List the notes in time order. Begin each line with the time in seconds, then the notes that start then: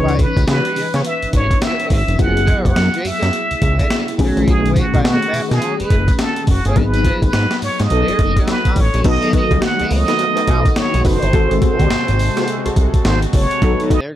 Already playing: C#2 E3 C#4 D#4 B4 C#5
0.08 closed hi-hat
0.19 B4, kick, closed hi-hat
0.37 C#2, kick, closed hi-hat
0.47 C#3 B4, snare, closed hi-hat
0.65 closed hi-hat
0.76 C#3, open hi-hat
0.94 C#3 C#5, snare, closed hi-hat
1.05 E5, closed hi-hat
1.22 G#1, closed hi-hat
1.33 G#1 C#5, kick, closed hi-hat
1.51 kick, closed hi-hat
1.62 E5, snare, closed hi-hat
1.80 closed hi-hat
1.90 G#1 E5, kick, open hi-hat
2.08 F1, closed hi-hat
2.18 F#1 F#3 B3 E4 G4 F#5, kick, closed hi-hat
2.27 G#4
2.37 closed hi-hat
2.47 kick, closed hi-hat
2.65 F#1 F#5, kick, closed hi-hat
2.76 F#2, snare, closed hi-hat
2.94 closed hi-hat
3.05 F#2 E5, open hi-hat
3.22 F#2, snare, closed hi-hat
3.33 closed hi-hat
3.51 C#2, closed hi-hat
3.62 C#2, kick, closed hi-hat
3.79 kick, closed hi-hat
3.90 snare, closed hi-hat
4.08 closed hi-hat
4.18 B1 D#3 A3 C#4 G#4, kick, open hi-hat
4.37 A#1, closed hi-hat
4.48 B1 G#4, kick, closed hi-hat
4.66 closed hi-hat
4.76 F#4, kick, closed hi-hat
4.94 B1, kick, closed hi-hat
5.04 B2 F#4, snare, closed hi-hat
5.22 closed hi-hat
5.33 B2, open hi-hat
5.51 B2 G#4, snare, closed hi-hat
5.62 closed hi-hat
5.80 F#1 B4, closed hi-hat
5.90 F#1, kick, closed hi-hat
6.08 kick, closed hi-hat
6.19 A4, snare, closed hi-hat
6.36 closed hi-hat
6.47 F#1 F#4, kick, open hi-hat
6.65 G1 G#4, closed hi-hat
6.75 G#1 F#3 B3 D#4 G#4 B4, kick, closed hi-hat
6.94 closed hi-hat
7.04 kick, closed hi-hat
7.22 G#1 B4, kick, closed hi-hat
7.33 G#2, snare, closed hi-hat
7.51 snare, closed hi-hat
7.62 G#2 C#5, open hi-hat
7.80 G#2 D#5, snare, closed hi-hat
7.90 B1 F#3 B3 D#4 A4, closed hi-hat
8.08 F#1, closed hi-hat
8.19 F#1, kick, closed hi-hat
8.37 kick, closed hi-hat
8.48 B4, snare, closed hi-hat
8.65 kick, closed hi-hat
8.76 A1 C#5, kick, open hi-hat
8.94 A#1, closed hi-hat
9.04 B1 D#3 F#3 A3 B3 D#4 F#4 A4 B4 D#5, kick, closed hi-hat, crash
9.22 closed hi-hat
9.33 D#4 F#4 A4 B4 D#5, kick, closed hi-hat
9.51 C#2, kick, closed hi-hat
9.62 F#5, snare, closed hi-hat
9.79 C#2, closed hi-hat
9.91 C#2 D#5, open hi-hat
10.08 D#4 F#4 A4 B4, snare, closed hi-hat
10.19 closed hi-hat
10.37 D#4 F#4 A4 B4, closed hi-hat
10.47 B1, kick, closed hi-hat
10.65 kick, closed hi-hat
10.76 C#5, snare, closed hi-hat
10.94 B1, closed hi-hat
11.05 F#1 D#4 F#4 A4 B4 C5, kick, open hi-hat
11.22 G1, closed hi-hat
11.33 G#1 C3 G#3 C4 F#4 G#4 A4 C5, kick, closed hi-hat
11.51 G#1, closed hi-hat
11.62 F#4 G#4 A4 C5, kick, closed hi-hat
11.79 D#2, kick, closed hi-hat
11.90 G#1, snare, closed hi-hat
12.08 G#1, closed hi-hat
12.19 open hi-hat
12.36 F#4 G#4 A4 C5, snare, closed hi-hat
12.48 closed hi-hat
12.65 C2 F#4 G#4 A4 C5, closed hi-hat
12.76 C2, kick, closed hi-hat
12.94 kick, closed hi-hat
13.05 G#1 C5, snare, closed hi-hat
13.22 closed hi-hat
13.33 F#1 C#5, kick, open hi-hat
13.51 closed hi-hat
13.62 B1 D#3 F#3 B3 D#4 F#4 A4 B4, kick, closed hi-hat
13.80 closed hi-hat
13.90 D#4 F#4 A4 B4 D#5, kick, closed hi-hat